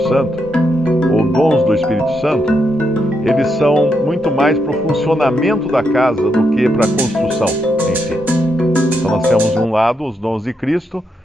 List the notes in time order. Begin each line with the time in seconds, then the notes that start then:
Already playing: C5
0.05 E3 B4
0.38 G4 B4
0.54 E3 B3
0.86 E3 F#4 B4
1.02 C4 G4
1.19 C4
1.34 E5 A5
1.50 C5 D5
1.67 C5
1.83 F#5
1.99 D3 E5
2.32 F#4 A4
2.48 D3 A3
2.80 D3 E4 A4
2.96 G3 F#4
3.12 G3
3.28 B4 E5
3.44 G4 A4
3.60 G4
3.76 C5
3.92 G4 B4
4.24 B4 D5
4.40 D4 G4
4.72 G3 A4 D5
4.89 D3 B4
5.04 D3
5.21 F#4 B4
5.36 D4 E4
5.52 D4
5.68 G4
5.85 D4 F#4
6.18 F#4 A4
6.34 A3 D4
6.66 D3 E4 A4
6.82 G3 F#4, maracas
6.98 G3, maracas
7.15 B4 E5
7.30 G4 A4, maracas
7.47 G4, maracas
7.63 C5
7.79 E3 B4, maracas
7.95 maracas
8.10 G4 B4
8.27 E3 B3, maracas
8.59 E3 F#4 B4
8.75 C4 G4, maracas
8.92 C4, maracas
9.08 E5 A5
9.24 C5 D5, maracas
9.40 C5, maracas
9.56 F#5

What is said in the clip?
Santo, ou dons do Espírito Santo. Eles são muito mais para o funcionamento da casa do que para a construção em si. Então nós temos de um lado os dons de Cristo